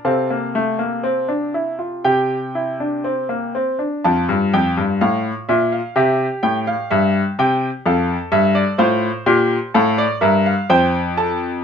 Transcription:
0.05 C3 C4 A4 F5
0.30 A#3
0.55 A3
0.79 A#3
1.04 C4
1.28 D4
1.54 E4
1.79 F4
2.04 C3 G4 G5
2.55 E4
2.80 D4
3.04 C4
3.29 A#3
3.55 C4
3.79 D4
4.04 F2 F4 A5
4.29 G2
4.53 F2 G5
4.77 G2
5.01 A2 F5
5.49 A#2 E5
5.72 F5
5.96 C3 G4 E5
6.43 A2 G5
6.67 F5
6.91 G2 E5
7.39 C3 G5
7.86 F2 A4 F5
8.32 G2 E5
8.55 D5
8.78 A2 F4 C5
9.26 A#2 G4
9.74 A2 A4 F5
9.98 D5
10.21 G2 A#4 E5
10.46 F5
10.70 F2 C5 G5
11.17 A4 A5

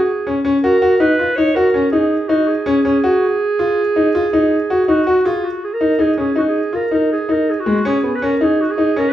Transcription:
Already playing: G#4
0.27 C#4
0.45 C#4
0.63 F#4 A#4
0.82 F#4
1.00 D#4 B4
1.19 F4
1.36 D#4 C#5
1.55 F#4 A#4
1.74 C#4
1.91 D#4 G#4
2.28 D#4 F#4
2.47 G#4
2.66 C#4
2.85 C#4
3.04 F#4
3.59 F4
3.96 D#4
4.15 F4
4.33 D#4
4.70 F#4
4.88 D#4 F#4
5.07 F#4
5.25 F4 G#4
5.44 F#4
5.64 G#4
5.73 A#4
5.81 D#4
5.99 D#4 G#4
6.18 C#4 G#4
6.36 D#4 F#4
6.47 G#4
6.73 F4 A#4
6.91 D#4 A#4
7.12 G#4
7.29 D#4 A#4
7.50 G#4
7.60 F#4
7.66 G#3
7.85 C#4 G#4
8.03 B3
8.15 B4
8.22 C#4 A#4
8.41 D#4 G#4
8.61 F#4
8.71 G#4
8.78 D#4
8.96 C#4 A#4
9.09 B4

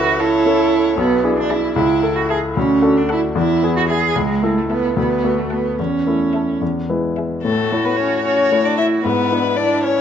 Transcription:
Already playing: C#2 C#4 E4 F#4 A4 B4 E5
0.19 E4 A4 C#5
0.46 C#4 E4 A4
0.97 B1 B3
1.23 D4 E4 G#4
1.39 D4
1.50 E4 G#4 E5
1.75 C#2 E4
2.03 E4 A4
2.16 F#4
2.29 G#4 A4 E5
2.56 D2 C#4
2.82 D4 F#4 A4
2.97 D4
3.09 E4 A4 F#5
3.35 E2 E4
3.63 B3 E4 G#4
3.76 F#4
3.88 G#4 E5
4.15 C#2 G#3
4.42 A3 E4 A4
4.58 A3
4.69 B3 A4 E5
4.96 D2 B3
5.24 A3 F#4 A4
5.39 A3
5.50 B3 A4 F#5
5.79 E2 C#4
6.07 A3 E4 A4
6.33 A4 E5
6.61 E2
6.89 G#3 E4 B4
7.17 G#4 E5
7.43 A2 A3 F#4 A4
7.72 A3 E4 C#5
7.85 B3 B4
7.97 C#4 C#5
8.24 C#4 C#5
8.52 A3 E4 C#5
8.64 D4 D5
8.77 E4 E5
9.04 G#2 B3 E4 B4
9.31 D4 E4 B4
9.57 D4 D5
9.83 C#4 C#5

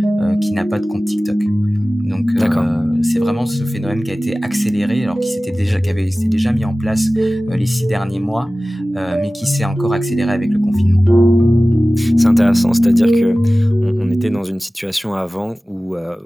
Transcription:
Already playing: F3 G#3
0.03 D#5
0.21 G#3
0.38 D#4
0.57 F4
0.75 D#4
0.93 G#3
1.10 D#4
1.28 G#3
1.46 G#2
1.82 B3
2.15 A#3
2.48 D#3
2.82 A#3
3.16 A#4
3.49 C#3
3.83 E4
4.16 B3
4.49 G#3
4.83 B3
5.16 B4
5.50 F#2
5.83 G#4
6.17 A3
6.50 C#3
6.83 A3
7.16 A4
7.48 B2
7.80 A4
8.14 D4
8.47 F#3
8.79 D4
9.11 D5
9.43 C#3
9.76 F4
10.09 B3
10.42 G#3
10.74 F#2
11.06 A#3 F4
11.40 B2
11.72 D#4
12.06 A#3
12.39 F#3
12.71 A#3
13.03 A#4
13.36 G#2
13.71 F#4
14.03 B3
14.36 D#3

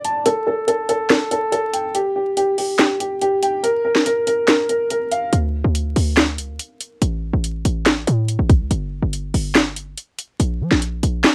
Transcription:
Already playing: D5
0.05 A5, closed hi-hat
0.26 A4, closed hi-hat
0.47 A4
0.68 A4, closed hi-hat
0.89 A4, closed hi-hat
1.10 A4, snare, clap, closed hi-hat
1.31 A4, closed hi-hat
1.52 A4, closed hi-hat
1.73 G5, closed hi-hat
1.95 G4, closed hi-hat
2.16 G4
2.37 G4, closed hi-hat
2.58 G4, open hi-hat
2.79 G4, snare, clap, closed hi-hat
3.00 G4, closed hi-hat
3.21 G4, closed hi-hat
3.43 G5, closed hi-hat
3.63 A#4, closed hi-hat
3.85 A#4
3.95 snare
4.06 A#4, closed hi-hat
4.27 A#4, closed hi-hat
4.48 A#4, snare, clap, closed hi-hat
4.69 A#4, closed hi-hat
4.90 A#4, closed hi-hat
5.11 F5, closed hi-hat
5.33 D2, closed hi-hat
5.64 D2
5.75 closed hi-hat
5.96 D2, open hi-hat
6.17 snare, clap, closed hi-hat
6.38 C#2, closed hi-hat
6.49 D2
6.59 closed hi-hat
6.81 closed hi-hat
7.02 A1, closed hi-hat
7.33 A1
7.44 closed hi-hat
7.65 A1, closed hi-hat
7.86 snare, clap, closed hi-hat
8.07 A2, closed hi-hat
8.28 closed hi-hat
8.39 A1
8.50 kick, closed hi-hat
8.60 C#2
8.71 G1, closed hi-hat
9.02 G1
9.13 closed hi-hat
9.34 G1, open hi-hat
9.55 snare, clap, closed hi-hat
9.76 closed hi-hat
9.97 closed hi-hat
10.19 closed hi-hat
10.40 A#1, closed hi-hat
10.61 F3
10.71 A#1, snare
10.82 closed hi-hat
11.03 A#1, closed hi-hat
11.24 snare, clap, closed hi-hat

